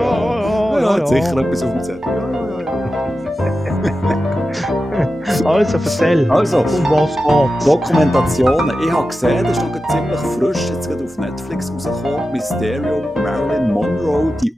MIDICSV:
0, 0, Header, 1, 2, 480
1, 0, Start_track
1, 0, Key_signature, -1, "major"
1, 0, Tempo, 326087
1, 169, Time_signature, 4, 2, 24, 8
1, 9770, Key_signature, -2, "major"
1, 21242, End_track
2, 0, Start_track
2, 0, Title_t, "Upright piano"
2, 0, Program_c, 0, 0
2, 0, Control_c, 0, 64, 127
2, 0, Note_on_c, 0, 36, 65
2, 0, Note_on_c, 0, 48, 60
2, 0, Note_on_c, 0, 55, 38
2, 0, Note_on_c, 0, 58, 37
2, 0, Note_on_c, 0, 64, 38
2, 0, Note_on_c, 0, 67, 57
2, 0, Note_on_c, 0, 72, 73
2, 0, Note_on_c, 0, 76, 58
2, 6, Note_off_c, 0, 72, 0
2, 6, Note_on_c, 0, 72, 51
2, 161, Note_on_c, 0, 29, 50
2, 165, Note_on_c, 0, 41, 60
2, 170, Note_off_c, 0, 72, 0
2, 175, Note_off_c, 0, 76, 0
2, 181, Note_on_c, 0, 77, 70
2, 185, Control_c, 0, 64, 0
2, 191, Note_off_c, 0, 36, 0
2, 193, Note_off_c, 0, 64, 0
2, 193, Note_off_c, 0, 67, 0
2, 194, Note_off_c, 0, 48, 0
2, 196, Note_off_c, 0, 55, 0
2, 198, Note_on_c, 0, 72, 51
2, 200, Note_off_c, 0, 58, 0
2, 427, Control_c, 0, 64, 127
2, 548, Note_off_c, 0, 29, 0
2, 551, Note_off_c, 0, 41, 0
2, 641, Note_on_c, 0, 24, 55
2, 646, Note_on_c, 0, 36, 56
2, 665, Control_c, 0, 64, 0
2, 1029, Note_off_c, 0, 24, 0
2, 1032, Note_off_c, 0, 36, 0
2, 1122, Note_on_c, 0, 57, 34
2, 1123, Note_on_c, 0, 53, 35
2, 1123, Note_on_c, 0, 65, 31
2, 1388, Note_off_c, 0, 57, 0
2, 1389, Note_off_c, 0, 53, 0
2, 1389, Note_off_c, 0, 65, 0
2, 1594, Note_on_c, 0, 41, 52
2, 1597, Note_on_c, 0, 29, 51
2, 1856, Note_off_c, 0, 72, 0
2, 1906, Note_off_c, 0, 77, 0
2, 1985, Note_off_c, 0, 41, 0
2, 1986, Note_off_c, 0, 29, 0
2, 2074, Note_on_c, 0, 29, 59
2, 2077, Note_on_c, 0, 41, 61
2, 2089, Note_on_c, 0, 72, 76
2, 2102, Note_on_c, 0, 69, 63
2, 2106, Note_on_c, 0, 65, 54
2, 2341, Control_c, 0, 64, 127
2, 2367, Note_off_c, 0, 69, 0
2, 2369, Note_off_c, 0, 65, 0
2, 2377, Note_on_c, 0, 76, 82
2, 2380, Note_off_c, 0, 72, 0
2, 2489, Note_off_c, 0, 29, 0
2, 2491, Note_off_c, 0, 41, 0
2, 2568, Note_off_c, 0, 76, 0
2, 2579, Note_on_c, 0, 53, 41
2, 2582, Note_on_c, 0, 57, 37
2, 2582, Note_on_c, 0, 60, 41
2, 2589, Control_c, 0, 64, 0
2, 2591, Note_on_c, 0, 77, 60
2, 2600, Note_on_c, 0, 72, 52
2, 2607, Note_on_c, 0, 69, 53
2, 2841, Note_off_c, 0, 53, 0
2, 2843, Note_off_c, 0, 57, 0
2, 2843, Note_off_c, 0, 60, 0
2, 2944, Note_off_c, 0, 72, 0
2, 2948, Note_off_c, 0, 69, 0
2, 2966, Note_off_c, 0, 77, 0
2, 2984, Note_on_c, 0, 81, 74
2, 3032, Note_on_c, 0, 48, 64
2, 3034, Note_on_c, 0, 36, 61
2, 3045, Note_on_c, 0, 76, 71
2, 3062, Note_on_c, 0, 69, 60
2, 3064, Note_off_c, 0, 81, 0
2, 3064, Note_on_c, 0, 72, 64
2, 3415, Note_off_c, 0, 69, 0
2, 3416, Note_off_c, 0, 72, 0
2, 3433, Note_off_c, 0, 76, 0
2, 3437, Note_on_c, 0, 77, 71
2, 3448, Note_off_c, 0, 48, 0
2, 3449, Note_off_c, 0, 36, 0
2, 3453, Note_on_c, 0, 69, 51
2, 3453, Note_on_c, 0, 72, 43
2, 3536, Note_on_c, 0, 53, 41
2, 3541, Note_on_c, 0, 57, 47
2, 3543, Note_on_c, 0, 60, 47
2, 3798, Note_off_c, 0, 53, 0
2, 3802, Note_off_c, 0, 57, 0
2, 3804, Note_off_c, 0, 60, 0
2, 3892, Note_off_c, 0, 69, 0
2, 3892, Note_off_c, 0, 72, 0
2, 3917, Note_off_c, 0, 77, 0
2, 3929, Note_on_c, 0, 79, 75
2, 3944, Note_on_c, 0, 72, 64
2, 3949, Note_on_c, 0, 76, 58
2, 4005, Note_on_c, 0, 36, 60
2, 4005, Note_on_c, 0, 48, 61
2, 4261, Control_c, 0, 64, 127
2, 4286, Note_off_c, 0, 76, 0
2, 4289, Note_off_c, 0, 72, 0
2, 4308, Note_off_c, 0, 79, 0
2, 4309, Note_on_c, 0, 76, 80
2, 4333, Note_on_c, 0, 70, 65
2, 4338, Note_on_c, 0, 72, 69
2, 4415, Note_off_c, 0, 36, 0
2, 4415, Note_off_c, 0, 48, 0
2, 4494, Note_on_c, 0, 52, 38
2, 4502, Note_on_c, 0, 58, 37
2, 4509, Control_c, 0, 64, 0
2, 4511, Note_on_c, 0, 60, 39
2, 4757, Note_off_c, 0, 52, 0
2, 4763, Note_off_c, 0, 58, 0
2, 4764, Note_off_c, 0, 70, 0
2, 4767, Note_off_c, 0, 72, 0
2, 4770, Note_off_c, 0, 60, 0
2, 4785, Note_off_c, 0, 76, 0
2, 4799, Note_on_c, 0, 74, 79
2, 4978, Note_on_c, 0, 43, 67
2, 4980, Note_off_c, 0, 74, 0
2, 4982, Note_on_c, 0, 31, 63
2, 4995, Note_on_c, 0, 72, 72
2, 5011, Note_on_c, 0, 64, 57
2, 5014, Note_on_c, 0, 67, 56
2, 5383, Note_off_c, 0, 43, 0
2, 5385, Note_off_c, 0, 31, 0
2, 5445, Note_on_c, 0, 42, 75
2, 5448, Note_on_c, 0, 30, 72
2, 5709, Note_off_c, 0, 64, 0
2, 5711, Note_off_c, 0, 67, 0
2, 5754, Note_off_c, 0, 72, 0
2, 5831, Note_off_c, 0, 42, 0
2, 5833, Note_off_c, 0, 30, 0
2, 5922, Note_on_c, 0, 43, 76
2, 5928, Note_on_c, 0, 31, 66
2, 5943, Note_on_c, 0, 70, 89
2, 5954, Note_on_c, 0, 67, 61
2, 5958, Note_on_c, 0, 64, 63
2, 6191, Control_c, 0, 64, 127
2, 6213, Note_off_c, 0, 67, 0
2, 6216, Note_off_c, 0, 64, 0
2, 6228, Note_off_c, 0, 70, 0
2, 6250, Note_on_c, 0, 74, 85
2, 6334, Note_off_c, 0, 43, 0
2, 6337, Note_off_c, 0, 31, 0
2, 6420, Note_on_c, 0, 52, 46
2, 6422, Note_on_c, 0, 60, 46
2, 6423, Control_c, 0, 64, 0
2, 6425, Note_off_c, 0, 74, 0
2, 6425, Note_on_c, 0, 76, 75
2, 6428, Note_on_c, 0, 58, 45
2, 6447, Note_on_c, 0, 72, 57
2, 6449, Note_on_c, 0, 70, 50
2, 6681, Note_off_c, 0, 52, 0
2, 6683, Note_off_c, 0, 60, 0
2, 6687, Note_off_c, 0, 58, 0
2, 6789, Note_off_c, 0, 72, 0
2, 6790, Note_off_c, 0, 70, 0
2, 6803, Note_off_c, 0, 76, 0
2, 6822, Note_on_c, 0, 79, 90
2, 6887, Note_on_c, 0, 36, 70
2, 6894, Note_on_c, 0, 48, 58
2, 6904, Note_off_c, 0, 79, 0
2, 6909, Note_on_c, 0, 74, 84
2, 6930, Note_on_c, 0, 67, 65
2, 6933, Note_on_c, 0, 70, 74
2, 7268, Note_off_c, 0, 70, 0
2, 7270, Note_off_c, 0, 67, 0
2, 7275, Note_on_c, 0, 76, 78
2, 7285, Note_off_c, 0, 74, 0
2, 7290, Note_on_c, 0, 70, 52
2, 7294, Note_on_c, 0, 72, 55
2, 7297, Note_off_c, 0, 36, 0
2, 7300, Note_off_c, 0, 48, 0
2, 7353, Note_on_c, 0, 52, 48
2, 7361, Note_on_c, 0, 58, 42
2, 7371, Note_on_c, 0, 60, 45
2, 7622, Note_off_c, 0, 52, 0
2, 7627, Note_off_c, 0, 58, 0
2, 7635, Note_off_c, 0, 60, 0
2, 7729, Note_off_c, 0, 70, 0
2, 7732, Note_off_c, 0, 72, 0
2, 7755, Note_off_c, 0, 76, 0
2, 7767, Note_on_c, 0, 77, 93
2, 7780, Note_on_c, 0, 69, 63
2, 7787, Note_on_c, 0, 72, 62
2, 7850, Note_on_c, 0, 41, 66
2, 7870, Note_on_c, 0, 57, 68
2, 8107, Control_c, 0, 64, 127
2, 8127, Note_off_c, 0, 69, 0
2, 8131, Note_off_c, 0, 72, 0
2, 8147, Note_off_c, 0, 77, 0
2, 8149, Note_on_c, 0, 76, 91
2, 8234, Note_off_c, 0, 41, 0
2, 8246, Note_off_c, 0, 57, 0
2, 8321, Note_on_c, 0, 43, 71
2, 8346, Control_c, 0, 64, 0
2, 8353, Note_on_c, 0, 58, 72
2, 8625, Note_off_c, 0, 76, 0
2, 8626, Note_on_c, 0, 74, 85
2, 8708, Note_off_c, 0, 43, 0
2, 8728, Note_off_c, 0, 58, 0
2, 8811, Note_on_c, 0, 45, 72
2, 8813, Note_off_c, 0, 74, 0
2, 8820, Note_on_c, 0, 72, 93
2, 8830, Note_on_c, 0, 60, 73
2, 8833, Note_on_c, 0, 65, 71
2, 8837, Note_on_c, 0, 69, 68
2, 9194, Note_off_c, 0, 45, 0
2, 9206, Note_off_c, 0, 60, 0
2, 9300, Note_on_c, 0, 46, 81
2, 9321, Note_on_c, 0, 62, 74
2, 9539, Note_off_c, 0, 65, 0
2, 9541, Note_off_c, 0, 69, 0
2, 9585, Note_off_c, 0, 72, 0
2, 9604, Note_on_c, 0, 77, 86
2, 9612, Note_on_c, 0, 72, 64
2, 9619, Note_on_c, 0, 69, 59
2, 9680, Note_off_c, 0, 46, 0
2, 9692, Note_off_c, 0, 62, 0
2, 9781, Note_on_c, 0, 36, 68
2, 9782, Note_on_c, 0, 48, 88
2, 10029, Control_c, 0, 64, 127
2, 10044, Note_off_c, 0, 72, 0
2, 10048, Note_off_c, 0, 69, 0
2, 10072, Note_off_c, 0, 77, 0
2, 10082, Note_on_c, 0, 81, 104
2, 10184, Note_off_c, 0, 36, 0
2, 10185, Note_off_c, 0, 48, 0
2, 10255, Note_on_c, 0, 53, 52
2, 10261, Note_off_c, 0, 81, 0
2, 10261, Note_on_c, 0, 57, 48
2, 10263, Control_c, 0, 64, 0
2, 10269, Note_on_c, 0, 63, 55
2, 10272, Note_on_c, 0, 79, 95
2, 10518, Note_off_c, 0, 53, 0
2, 10522, Note_off_c, 0, 57, 0
2, 10528, Note_off_c, 0, 63, 0
2, 10551, Note_off_c, 0, 79, 0
2, 10557, Note_on_c, 0, 81, 96
2, 10726, Note_on_c, 0, 34, 73
2, 10728, Note_on_c, 0, 46, 82
2, 10734, Note_on_c, 0, 82, 111
2, 10738, Note_off_c, 0, 81, 0
2, 10758, Note_on_c, 0, 77, 74
2, 10761, Note_on_c, 0, 74, 87
2, 10990, Control_c, 0, 64, 127
2, 11135, Note_off_c, 0, 34, 0
2, 11136, Note_off_c, 0, 46, 0
2, 11199, Note_on_c, 0, 53, 59
2, 11205, Note_on_c, 0, 58, 46
2, 11205, Note_on_c, 0, 62, 61
2, 11222, Control_c, 0, 64, 0
2, 11461, Note_off_c, 0, 77, 0
2, 11463, Note_off_c, 0, 74, 0
2, 11466, Note_off_c, 0, 53, 0
2, 11470, Note_off_c, 0, 58, 0
2, 11470, Note_off_c, 0, 62, 0
2, 11502, Note_off_c, 0, 82, 0
2, 11510, Note_on_c, 0, 79, 82
2, 11670, Note_on_c, 0, 29, 80
2, 11674, Note_on_c, 0, 41, 90
2, 11691, Note_on_c, 0, 81, 97
2, 11694, Note_off_c, 0, 79, 0
2, 11704, Note_on_c, 0, 77, 74
2, 11706, Note_on_c, 0, 75, 66
2, 11949, Control_c, 0, 64, 127
2, 11967, Note_off_c, 0, 77, 0
2, 11969, Note_off_c, 0, 75, 0
2, 11981, Note_off_c, 0, 81, 0
2, 11985, Note_on_c, 0, 84, 107
2, 12009, Note_on_c, 0, 81, 81
2, 12011, Note_on_c, 0, 77, 83
2, 12086, Note_off_c, 0, 29, 0
2, 12088, Note_off_c, 0, 41, 0
2, 12166, Note_on_c, 0, 53, 48
2, 12176, Note_on_c, 0, 57, 57
2, 12180, Note_on_c, 0, 63, 53
2, 12183, Control_c, 0, 64, 0
2, 12431, Note_off_c, 0, 53, 0
2, 12438, Note_off_c, 0, 57, 0
2, 12441, Note_off_c, 0, 63, 0
2, 12441, Note_off_c, 0, 81, 0
2, 12443, Note_off_c, 0, 77, 0
2, 12461, Note_on_c, 0, 87, 99
2, 12463, Note_off_c, 0, 84, 0
2, 12636, Note_on_c, 0, 36, 67
2, 12641, Note_on_c, 0, 48, 66
2, 12648, Note_on_c, 0, 86, 98
2, 12650, Note_off_c, 0, 87, 0
2, 13050, Note_off_c, 0, 36, 0
2, 13052, Note_off_c, 0, 48, 0
2, 13128, Note_off_c, 0, 86, 0
2, 13132, Note_on_c, 0, 53, 59
2, 13141, Note_on_c, 0, 63, 57
2, 13142, Note_on_c, 0, 57, 49
2, 13146, Note_on_c, 0, 84, 86
2, 13161, Note_on_c, 0, 77, 74
2, 13161, Note_on_c, 0, 81, 67
2, 13395, Note_off_c, 0, 53, 0
2, 13402, Note_off_c, 0, 57, 0
2, 13402, Note_off_c, 0, 63, 0
2, 13417, Note_off_c, 0, 77, 0
2, 13417, Note_off_c, 0, 81, 0
2, 13428, Note_off_c, 0, 84, 0
2, 13600, Note_on_c, 0, 34, 80
2, 13608, Note_on_c, 0, 46, 80
2, 13614, Note_on_c, 0, 74, 92
2, 13640, Note_on_c, 0, 65, 79
2, 13641, Note_on_c, 0, 70, 71
2, 13864, Control_c, 0, 64, 127
2, 13896, Note_off_c, 0, 65, 0
2, 13897, Note_off_c, 0, 70, 0
2, 13902, Note_off_c, 0, 74, 0
2, 13905, Note_on_c, 0, 77, 94
2, 14012, Note_off_c, 0, 34, 0
2, 14017, Note_off_c, 0, 46, 0
2, 14076, Note_on_c, 0, 53, 46
2, 14083, Note_on_c, 0, 58, 50
2, 14087, Note_on_c, 0, 62, 45
2, 14090, Note_on_c, 0, 79, 91
2, 14092, Note_off_c, 0, 77, 0
2, 14105, Control_c, 0, 64, 0
2, 14344, Note_off_c, 0, 53, 0
2, 14349, Note_off_c, 0, 58, 0
2, 14352, Note_off_c, 0, 62, 0
2, 14475, Note_off_c, 0, 79, 0
2, 14482, Note_on_c, 0, 82, 86
2, 14555, Note_on_c, 0, 26, 64
2, 14557, Note_on_c, 0, 38, 79
2, 14569, Note_on_c, 0, 77, 98
2, 14573, Note_off_c, 0, 82, 0
2, 14592, Note_on_c, 0, 70, 66
2, 14592, Note_on_c, 0, 74, 70
2, 14825, Control_c, 0, 64, 127
2, 14831, Note_off_c, 0, 74, 0
2, 14852, Note_off_c, 0, 70, 0
2, 14853, Note_on_c, 0, 74, 78
2, 14860, Note_off_c, 0, 77, 0
2, 14969, Note_off_c, 0, 26, 0
2, 14970, Note_off_c, 0, 38, 0
2, 15042, Note_on_c, 0, 53, 46
2, 15043, Note_on_c, 0, 58, 45
2, 15046, Note_off_c, 0, 74, 0
2, 15054, Note_on_c, 0, 70, 74
2, 15065, Control_c, 0, 64, 0
2, 15066, Note_on_c, 0, 62, 58
2, 15073, Note_on_c, 0, 65, 70
2, 15308, Note_off_c, 0, 53, 0
2, 15309, Note_off_c, 0, 58, 0
2, 15329, Note_off_c, 0, 62, 0
2, 15332, Note_off_c, 0, 65, 0
2, 15336, Note_on_c, 0, 74, 73
2, 15342, Note_off_c, 0, 70, 0
2, 15523, Note_on_c, 0, 29, 63
2, 15524, Note_on_c, 0, 41, 62
2, 15526, Note_on_c, 0, 72, 74
2, 15527, Note_off_c, 0, 74, 0
2, 15553, Note_on_c, 0, 69, 49
2, 15556, Note_on_c, 0, 65, 53
2, 15790, Control_c, 0, 64, 127
2, 15934, Note_off_c, 0, 29, 0
2, 15935, Note_off_c, 0, 41, 0
2, 15997, Note_on_c, 0, 53, 43
2, 16005, Note_on_c, 0, 60, 43
2, 16007, Note_on_c, 0, 57, 43
2, 16022, Control_c, 0, 64, 0
2, 16264, Note_off_c, 0, 53, 0
2, 16270, Note_off_c, 0, 60, 0
2, 16271, Note_off_c, 0, 57, 0
2, 16462, Note_on_c, 0, 36, 58
2, 16467, Note_on_c, 0, 48, 54
2, 16882, Note_off_c, 0, 36, 0
2, 16885, Note_off_c, 0, 48, 0
2, 16923, Note_off_c, 0, 69, 0
2, 16924, Note_off_c, 0, 65, 0
2, 16957, Note_on_c, 0, 30, 59
2, 16960, Note_on_c, 0, 42, 64
2, 16968, Note_off_c, 0, 72, 0
2, 17346, Note_off_c, 0, 30, 0
2, 17348, Note_off_c, 0, 42, 0
2, 17433, Note_on_c, 0, 34, 55
2, 17434, Note_on_c, 0, 46, 69
2, 17460, Note_on_c, 0, 74, 80
2, 17472, Note_on_c, 0, 70, 62
2, 17696, Control_c, 0, 64, 127
2, 17733, Note_off_c, 0, 70, 0
2, 17736, Note_off_c, 0, 74, 0
2, 17737, Note_on_c, 0, 77, 83
2, 17758, Note_on_c, 0, 74, 60
2, 17849, Note_off_c, 0, 34, 0
2, 17849, Note_off_c, 0, 46, 0
2, 17914, Note_on_c, 0, 53, 37
2, 17920, Note_on_c, 0, 58, 38
2, 17927, Note_off_c, 0, 74, 0
2, 17928, Note_off_c, 0, 77, 0
2, 17929, Note_on_c, 0, 79, 69
2, 17931, Note_on_c, 0, 62, 43
2, 17945, Note_on_c, 0, 75, 55
2, 17953, Control_c, 0, 64, 0
2, 18183, Note_off_c, 0, 53, 0
2, 18187, Note_off_c, 0, 58, 0
2, 18195, Note_off_c, 0, 62, 0
2, 18209, Note_off_c, 0, 75, 0
2, 18221, Note_off_c, 0, 79, 0
2, 18235, Note_on_c, 0, 75, 63
2, 18249, Note_on_c, 0, 72, 49
2, 18404, Note_on_c, 0, 29, 54
2, 18404, Note_on_c, 0, 41, 63
2, 18413, Note_off_c, 0, 72, 0
2, 18415, Note_on_c, 0, 77, 74
2, 18418, Note_off_c, 0, 75, 0
2, 18436, Note_on_c, 0, 72, 58
2, 18663, Control_c, 0, 64, 127
2, 18816, Note_off_c, 0, 29, 0
2, 18816, Note_off_c, 0, 41, 0
2, 18872, Note_off_c, 0, 72, 0
2, 18877, Note_on_c, 0, 53, 36
2, 18885, Note_on_c, 0, 57, 36
2, 18887, Note_on_c, 0, 63, 43
2, 18893, Note_on_c, 0, 75, 74
2, 18894, Note_off_c, 0, 77, 0
2, 18910, Control_c, 0, 64, 0
2, 18914, Note_on_c, 0, 72, 63
2, 19145, Note_off_c, 0, 53, 0
2, 19151, Note_off_c, 0, 57, 0
2, 19153, Note_off_c, 0, 63, 0
2, 19175, Note_off_c, 0, 72, 0
2, 19183, Note_off_c, 0, 75, 0
2, 19185, Note_on_c, 0, 74, 72
2, 19199, Note_on_c, 0, 70, 49
2, 19363, Note_on_c, 0, 48, 61
2, 19368, Note_off_c, 0, 70, 0
2, 19368, Note_on_c, 0, 36, 69
2, 19373, Note_on_c, 0, 72, 88
2, 19374, Note_off_c, 0, 74, 0
2, 19396, Note_on_c, 0, 69, 57
2, 19618, Control_c, 0, 64, 127
2, 19656, Note_off_c, 0, 69, 0
2, 19664, Note_off_c, 0, 72, 0
2, 19680, Note_on_c, 0, 74, 81
2, 19700, Note_on_c, 0, 70, 62
2, 19776, Note_off_c, 0, 48, 0
2, 19778, Note_off_c, 0, 36, 0
2, 19849, Note_on_c, 0, 53, 36
2, 19855, Note_on_c, 0, 57, 42
2, 19859, Note_off_c, 0, 70, 0
2, 19860, Note_on_c, 0, 63, 39
2, 19861, Note_off_c, 0, 74, 0
2, 19862, Note_on_c, 0, 75, 76
2, 19876, Control_c, 0, 64, 0
2, 19885, Note_on_c, 0, 72, 61
2, 20115, Note_off_c, 0, 53, 0
2, 20119, Note_off_c, 0, 57, 0
2, 20122, Note_off_c, 0, 63, 0
2, 20141, Note_off_c, 0, 72, 0
2, 20149, Note_off_c, 0, 75, 0
2, 20152, Note_on_c, 0, 74, 63
2, 20172, Note_on_c, 0, 70, 56
2, 20334, Note_on_c, 0, 29, 60
2, 20336, Note_off_c, 0, 70, 0
2, 20337, Note_on_c, 0, 41, 54
2, 20338, Note_off_c, 0, 74, 0
2, 20346, Note_on_c, 0, 72, 78
2, 20364, Note_on_c, 0, 69, 52
2, 20742, Note_off_c, 0, 29, 0
2, 20744, Note_off_c, 0, 41, 0
2, 20805, Note_on_c, 0, 37, 64
2, 20811, Note_on_c, 0, 25, 72
2, 21193, Note_off_c, 0, 37, 0
2, 21197, Note_off_c, 0, 25, 0
2, 21242, Note_off_c, 0, 69, 0
2, 21242, Note_off_c, 0, 72, 0
2, 21242, End_track
0, 0, End_of_file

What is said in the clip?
ja, ja, ja, sicher etwas auf dem Zettel. Ja, ja, ja, ja, ja. also, erzähl. Also, um was geht's? Dokumentationen. Ich habe gesehen, das ist noch ziemlich frisch, jetzt gerade auf Netflix rausgekommen, Mysterium Marilyn Monroe, die